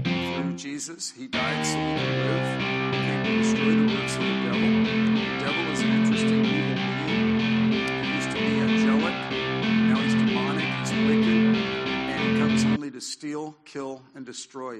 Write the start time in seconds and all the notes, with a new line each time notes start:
0.05 F3 C4 F4
1.33 D#3 A#3 D#4
1.97 C3 G3 C4
2.60 C3 G3
2.93 C3 G3
3.24 C3 A3
3.55 C3 A3
3.88 C3 G3
4.20 C3 G3
4.52 C3 A3
4.84 C3 A3
5.16 C3 G3
5.47 C3 G3
5.80 C3 A3
6.12 C3 A3
6.44 C3 G3
6.76 C3 G3
7.08 C3 A3
7.39 C3 A3
7.71 C3 G3
8.03 C3 G3
8.35 C3 A3
8.67 C3 A3
8.99 C3 G3
9.31 C3 G3
9.62 C3 A3
9.95 C3 A3
10.27 C3 G3
10.59 C3 G3
10.90 C3 A3
11.21 C3 A3
11.54 C3 G3
11.86 C3 G3
12.18 C3 A3
12.49 C3 A3